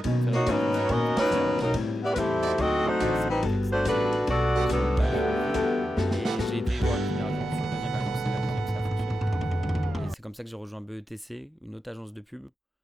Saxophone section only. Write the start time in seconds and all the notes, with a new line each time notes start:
0.34 A#3 D#4 F#4 C#5
0.49 F#3 C#4 D#4 B4
0.91 C#4 F#4 A#4 D#5
1.19 F#3 C#4 D#4 B4
1.61 F#3 C#4 D#4 A#4
2.04 B3 E4 G4 D5
2.14 B4
2.18 A3 E4 G4 C5
2.61 C4 F#4 A4 D#5
2.88 A3 D#4 F#4 C5
3.30 G3 C4 D#4 B4
3.72 A3 D4 F#4 C5
3.88 A3 D4 F#4 B4
4.30 B3 F#4 A4 D5
4.72 F#3 B3 D4 A4
5.00 D3 A3 B3 G4